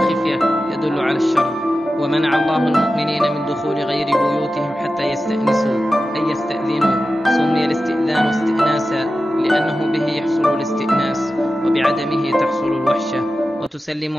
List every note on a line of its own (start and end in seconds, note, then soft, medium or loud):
0.00 2.72 C2 medium
0.00 0.38 C5 medium
0.00 0.41 C6 medium
0.20 0.56 E4 soft
0.41 0.79 D4 soft
0.41 1.32 E5 medium
0.41 1.36 E6 medium
0.67 1.04 E4 soft
0.91 1.13 F#4 soft
1.15 1.52 E4 soft
1.37 1.74 D4 soft
1.37 2.26 D5 medium
1.37 2.29 D6 loud
1.63 1.98 E4 medium
1.86 2.21 D4 soft
2.09 2.44 E4 soft
2.32 2.67 D4 soft
2.32 2.74 G5 medium
2.32 2.76 G6 medium
2.55 2.76 B3 soft
2.74 5.43 G2 medium
2.74 3.18 E5 medium
2.74 3.20 E6 loud
2.99 3.35 F4 soft
3.20 3.57 D4 soft
3.20 4.08 D5 medium
3.20 4.11 D6 medium
3.43 3.80 F4 soft
3.65 3.88 G4 soft
3.90 4.25 F4 soft
4.12 4.49 D4 medium
4.12 5.44 C5 medium
4.12 5.46 C6 medium
4.33 4.70 F4 medium
4.56 4.92 D4 soft
4.79 5.15 F4 medium
5.03 5.38 D4 soft
5.25 5.47 A3 medium
5.47 6.79 D2 medium
5.47 5.89 C5 medium
5.47 5.92 C6 medium
5.70 6.06 E4 soft
5.92 6.29 D4 soft
5.92 6.79 D5 medium
5.92 6.83 D6 medium
6.16 6.52 E4 medium
6.37 6.60 F4 soft
6.60 6.83 E4 medium
6.81 8.14 C2 medium
6.81 7.24 E5 medium
6.81 7.26 E6 medium
7.03 7.40 E4 soft
7.25 7.63 B3 soft
7.25 8.13 G5 medium
7.25 8.17 G6 loud
7.49 7.86 E4 soft
7.72 7.95 F4 soft
7.94 8.17 E4 soft
8.15 10.85 D2 medium
8.15 8.59 F#5 medium
8.15 8.61 F#6 loud
8.40 8.76 E4 soft
8.59 8.97 D4 soft
8.59 9.47 E5 medium
8.59 9.50 E6 medium
8.85 9.21 E4 soft
9.06 9.29 F#4 soft
9.31 9.66 E4 soft
9.50 9.88 D4 soft
9.50 10.39 F#5 medium
9.50 10.42 F#6 loud
9.78 10.13 E4 soft
10.01 10.35 D4 soft
10.23 10.58 E4 soft
10.44 10.81 D4 soft
10.44 10.87 D5 medium
10.44 10.90 D6 medium
10.68 10.90 A3 soft
10.89 13.66 C2 medium
10.89 11.82 E5 medium
10.89 11.85 E6 medium
11.13 11.51 E4 soft
11.38 11.76 D4 soft
11.62 12.01 E4 soft
11.84 12.11 F4 soft
11.84 12.32 D5 medium
11.84 12.35 D6 medium
12.11 12.51 E4 soft
12.32 12.76 D4 soft
12.32 12.82 C5 medium
12.32 12.85 C6 medium
12.62 13.03 E4 soft
12.87 13.28 D4 soft
12.87 13.66 D5 medium
12.87 13.66 D6 medium
13.13 13.55 E4 soft
13.38 13.66 D4 soft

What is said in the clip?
خفية يدل على الشر ومنع الله المؤمنين من دخول غير بيوتهم حتى يستأنسوا أي يستأذنوا. سمي الاستئذان استئناسا لأنه به يحصل الاستئناس وبعدمه تحصل الوحشة وتسلم